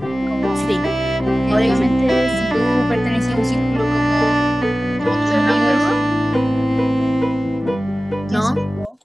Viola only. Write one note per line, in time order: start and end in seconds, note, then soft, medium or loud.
0.02 0.10 G4 medium
0.44 0.52 G4 medium
0.86 0.94 G4 medium
1.27 1.35 G4 medium
1.69 1.77 G4 medium
2.11 2.19 G4 medium
2.54 2.62 A4 medium
2.95 3.03 A4 medium
3.37 3.45 A4 medium
3.78 3.86 A4 medium
4.20 4.28 A4 medium
4.62 4.70 A4 medium
5.06 5.14 B4 medium
5.48 5.56 B4 medium
5.90 5.98 B4 medium
6.34 6.42 B4 medium
6.78 6.86 B4 medium
7.22 7.30 B4 medium
7.67 7.75 B4 medium
8.12 8.20 B4 medium
8.56 8.64 B4 medium